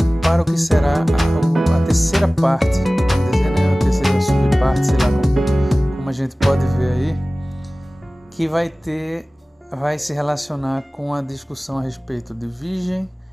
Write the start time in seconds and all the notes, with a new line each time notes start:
Already playing: E3 G#3 B3 E4 G#4
0.00 E3, kick, closed hi-hat, tambourine
0.23 E2, clap, closed hi-hat, tambourine
0.47 E3, closed hi-hat, tambourine
0.71 E2 E3 G#3 B3 E4 G#4, kick, closed hi-hat
0.84 E2
0.95 E3, closed hi-hat
1.07 E3 G#3 B3 E4 G#4, kick, closed hi-hat
1.19 E2, clap, closed hi-hat, tambourine
1.42 E3, closed hi-hat, tambourine
1.55 E3 G#3 B3 E4 B4
1.66 E2, closed hi-hat, tambourine
1.90 E3, kick, closed hi-hat, tambourine
2.14 E2, clap, closed hi-hat, tambourine
2.38 E3, closed hi-hat, tambourine
2.61 F#2 F#3 A3 C#4 F#4 A4 C#5, kick, closed hi-hat, tambourine
2.74 F#2
2.85 F#3 B4, closed hi-hat
2.98 F#3 A3 C#4 F#4 A4, kick, closed hi-hat
3.09 F#2, clap, closed hi-hat, tambourine
3.33 F#3 A4, kick, closed hi-hat, tambourine
3.45 F#3 A3 C#4 F#4 A4
3.57 F#2 A4, closed hi-hat, tambourine
3.81 F#3, kick, closed hi-hat, tambourine
4.04 F#2 G#4, clap, closed hi-hat, tambourine
4.28 C#2 F#3 G#3 C#4 F#4 G#4, closed hi-hat, tambourine
4.52 F#4, kick, closed hi-hat, tambourine
4.65 C#2
4.76 C#3, closed hi-hat, tambourine
4.88 F#3 G#3 C#4 F#4 B4, kick, closed hi-hat
5.00 C#2, clap, closed hi-hat, tambourine
5.23 C#3, kick, closed hi-hat, tambourine
5.36 F#3 G#3 C#4 F#4 G#4
5.47 C#2, closed hi-hat, tambourine
5.71 C#3, kick, closed hi-hat, tambourine
6.41 F#1 F#3 A#3 C#4 F#4, snare, clap, floor tom, tambourine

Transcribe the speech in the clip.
para o que será a, a, terceira parte, vamos dizer, né? a terceira subparte, sei lá como, como a gente pode ver aí, que vai ter, vai se relacionar com a discussão a respeito de Virgem